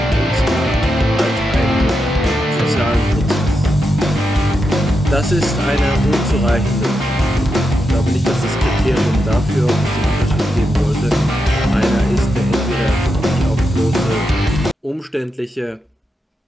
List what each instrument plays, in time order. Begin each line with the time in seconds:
Already playing: distorted electric guitar G2 D3 G3, lead electric guitar D4 D5
0.11 picked electric bass A1, distorted electric guitar A2 E3 A3, lead electric guitar D4 D5, kick, crash
0.28 picked electric bass A1, distorted electric guitar A2 E3 A3, lead electric guitar C5
0.32 lead electric guitar C4
0.38 lead electric guitar C4 C5, kick
0.46 picked electric bass E2, distorted electric guitar A2 E3 A3, snare, crash
0.64 picked electric bass A1, distorted electric guitar A2 E3 A3, lead electric guitar D4 D5
0.74 kick
0.81 picked electric bass D2, distorted electric guitar A2 E3 A3, lead electric guitar C4 C5, kick, crash
0.99 distorted electric guitar A2 E3 A3, picked electric bass A2, kick
1.17 distorted electric guitar A2 E3 A3, picked electric bass A2, snare, crash
1.34 picked electric bass G1, distorted electric guitar A2 E3 A3, lead electric guitar E4 E5
1.53 picked electric bass F1, distorted electric guitar F2 C3 F3, lead electric guitar C4 C5, kick, crash
1.69 picked electric bass F1, distorted electric guitar F2 C3 F3
1.80 lead electric guitar A4, kick
1.88 picked electric bass C2, distorted electric guitar F2 C3 F3, lead electric guitar B3 B4, snare, crash
2.06 picked electric bass F1, distorted electric guitar F2 C3 F3
2.15 kick
2.24 picked electric bass D2, distorted electric guitar D3 A3 D4, lead electric guitar A3 A4, kick, snare
2.40 distorted electric guitar D3 A3 D4, picked electric bass D3
2.58 distorted electric guitar D3 A3 D4, picked electric bass D3, mid tom
2.75 picked electric bass A1, distorted electric guitar D3 A3 D4, floor tom
2.92 picked electric bass G1, distorted electric guitar G2 D3 G3, kick, open hi-hat
3.10 picked electric bass G1, distorted electric guitar G2 D3, kick, open hi-hat
3.21 kick
3.29 picked electric bass G1, distorted electric guitar G2 D3, snare, open hi-hat
3.47 picked electric bass G1, distorted electric guitar G2 D3, kick, open hi-hat
3.64 picked electric bass G1, distorted electric guitar G2 D3, kick, open hi-hat
3.82 picked electric bass G1, distorted electric guitar G2 D3, open hi-hat
3.98 picked electric bass G1, distorted electric guitar G2 D3, snare, open hi-hat
4.16 picked electric bass G1, distorted electric guitar G2 D3 G3, open hi-hat
4.34 picked electric bass G1, distorted electric guitar G2 D3 G3, kick, open hi-hat
4.52 picked electric bass G1, distorted electric guitar G2 D3, kick, open hi-hat
4.62 kick
4.70 picked electric bass G1, distorted electric guitar G2 D3, snare, open hi-hat
4.88 distorted electric guitar G2 D3, kick, open hi-hat
5.05 picked electric bass G1, distorted electric guitar G2 D3, kick, open hi-hat
5.23 distorted electric guitar G2 D3, open hi-hat
5.41 picked electric bass B1, distorted electric guitar G2 D3, snare, open hi-hat
5.59 distorted electric guitar G2 D3 G3, open hi-hat
5.76 picked electric bass C2, distorted electric guitar C3 G3 C4, kick, crash
5.94 picked electric bass C2, distorted electric guitar C3 G3, kick, open hi-hat
6.04 kick
6.12 picked electric bass C2, distorted electric guitar C3 G3, snare, open hi-hat
6.29 picked electric bass C2, distorted electric guitar C3 G3, kick, open hi-hat
6.48 picked electric bass C2, distorted electric guitar C3 G3, kick, open hi-hat
6.65 picked electric bass C2, distorted electric guitar C3 G3, open hi-hat
6.82 picked electric bass C2, distorted electric guitar C3 G3, snare, open hi-hat
7.00 picked electric bass C2, distorted electric guitar C3 G3 C4, open hi-hat
7.17 picked electric bass F1, distorted electric guitar F2 C3 F3, kick, open hi-hat
7.37 picked electric bass F1, distorted electric guitar F2 C3, kick, open hi-hat
7.46 kick
7.52 picked electric bass F1, distorted electric guitar F2 C3, snare, open hi-hat
7.71 distorted electric guitar F2 C3, kick, open hi-hat
7.89 picked electric bass F1, distorted electric guitar F2 C3, kick, open hi-hat
8.06 distorted electric guitar F2 C3, open hi-hat
8.25 picked electric bass A1, distorted electric guitar F2 C3, snare, open hi-hat
8.42 distorted electric guitar F2 C3 F3, open hi-hat
8.60 picked electric bass G1, distorted electric guitar G2 D3 G3, kick, crash
8.77 picked electric bass G1, distorted electric guitar G2 D3, kick, open hi-hat
8.88 kick
8.95 picked electric bass G1, distorted electric guitar G2 D3, snare, open hi-hat
9.13 picked electric bass G1, distorted electric guitar G2 D3, kick, open hi-hat
9.31 picked electric bass G1, distorted electric guitar G2 D3, kick, open hi-hat
9.49 picked electric bass G1, distorted electric guitar G2 D3, open hi-hat
9.68 picked electric bass G1, distorted electric guitar G2 D3, snare, open hi-hat
9.85 picked electric bass G1, distorted electric guitar G2 D3 G3, open hi-hat
10.03 picked electric bass G1, distorted electric guitar G2 D3 G3, kick, open hi-hat
10.21 picked electric bass G1, distorted electric guitar G2 D3, kick, open hi-hat
10.30 kick
10.39 picked electric bass G1, distorted electric guitar G2 D3, snare, open hi-hat
10.57 distorted electric guitar G2 D3, kick, open hi-hat
10.75 picked electric bass G1, distorted electric guitar G2 D3, kick, open hi-hat
10.93 distorted electric guitar G2 D3, open hi-hat
11.10 picked electric bass B1, distorted electric guitar G2 D3, snare, open hi-hat
11.28 distorted electric guitar G2 D3 G3, open hi-hat
11.46 picked electric bass C2, distorted electric guitar C3 G3 C4, kick, crash
11.64 picked electric bass C2, distorted electric guitar C3 G3, kick, open hi-hat
11.73 kick
11.81 picked electric bass C2, distorted electric guitar C3 G3, snare, open hi-hat
11.99 picked electric bass C2, distorted electric guitar C3 G3, kick, open hi-hat
12.17 picked electric bass C2, distorted electric guitar C3 G3, kick, open hi-hat
12.35 picked electric bass C2, distorted electric guitar C3 G3, open hi-hat
12.52 picked electric bass C2, distorted electric guitar C3 G3, snare, open hi-hat
12.70 picked electric bass C2, distorted electric guitar C3 G3 C4, open hi-hat
12.88 picked electric bass F1, distorted electric guitar F2 C3 F3, kick, open hi-hat
13.06 picked electric bass F1, distorted electric guitar F2 C3, kick, open hi-hat
13.15 kick
13.23 picked electric bass F1, distorted electric guitar F2 C3, snare, open hi-hat
13.41 distorted electric guitar F2 C3, kick, open hi-hat
13.58 picked electric bass F1, distorted electric guitar F2 C3, kick, open hi-hat
13.75 distorted electric guitar F2 C3, open hi-hat
13.93 picked electric bass A1, distorted electric guitar F2 C3, snare, open hi-hat
14.10 distorted electric guitar F2 C3 F3, open hi-hat
14.29 picked electric bass G1, distorted electric guitar G2 D3 G3, kick, crash
14.46 picked electric bass G1, distorted electric guitar G2 D3, kick, open hi-hat
14.56 kick
14.64 picked electric bass G1, distorted electric guitar G2 D3, snare, open hi-hat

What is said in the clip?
und zwar als einen sozialen Prozess. Das ist eine unzureichende Betrachtung. Ich glaube nicht, dass das Kriterium dafür, ob es den Unterschied geben sollte, einer ist, der entweder sich auf bloße umständliche,